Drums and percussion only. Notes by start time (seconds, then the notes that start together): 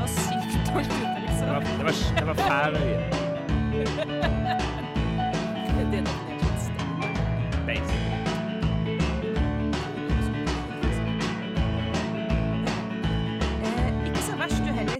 0.17 snare, open hi-hat
0.54 kick, open hi-hat
0.90 snare, open hi-hat
1.27 kick, open hi-hat
1.65 snare
1.88 snare
2.01 kick, open hi-hat
2.38 snare, open hi-hat
2.75 kick, open hi-hat
3.12 snare, open hi-hat
3.49 kick, open hi-hat
3.86 snare, open hi-hat
4.23 kick, open hi-hat
4.59 snare, open hi-hat
4.96 kick, open hi-hat
5.33 snare, open hi-hat
5.69 kick, open hi-hat
6.06 snare, open hi-hat
6.42 kick, snare
6.79 high tom
7.02 high tom
7.15 kick, mid tom
7.52 floor tom
7.75 floor tom
7.88 kick, crash
8.26 snare, open hi-hat
8.62 kick, open hi-hat
9.00 snare, open hi-hat
9.36 kick, open hi-hat
9.73 snare, open hi-hat
10.09 kick, open hi-hat
10.47 snare, open hi-hat
10.83 kick, open hi-hat
11.20 snare, open hi-hat
11.57 kick, open hi-hat
11.94 snare, open hi-hat
12.30 kick, open hi-hat
12.67 snare, open hi-hat
13.04 kick, open hi-hat
13.41 snare, open hi-hat
13.64 snare
13.78 kick, open hi-hat
14.15 snare, open hi-hat
14.51 kick, open hi-hat
14.88 snare, open hi-hat